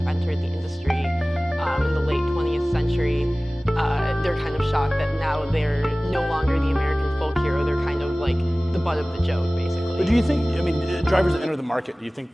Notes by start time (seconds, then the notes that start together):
Already playing: F2 C4 D4 F4 A5
0.87 E2 G5
1.04 F5
1.21 D5
1.36 F5
1.52 D5
1.67 C5
1.78 D2 A#4
2.12 F4
2.72 A#1
3.65 A1 C#4 E4 G4 A4
3.99 G4
4.58 G1 A4
4.91 C#5
5.50 A1
5.85 A4
6.15 G4
6.43 C#2
6.48 C#4
6.76 G4
7.36 D2 C4 F4 A4 E5
8.27 E2
9.19 F2
10.10 D#2
11.03 D2 C4 F4 A4 E5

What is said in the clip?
entered the industry um, in the late 20th century. Uh, they're kind of shocked that now they're no longer the American folk hero. They're kind of like the butt of the joke, basically. But do you think, I mean, uh, drivers that enter the market, do you think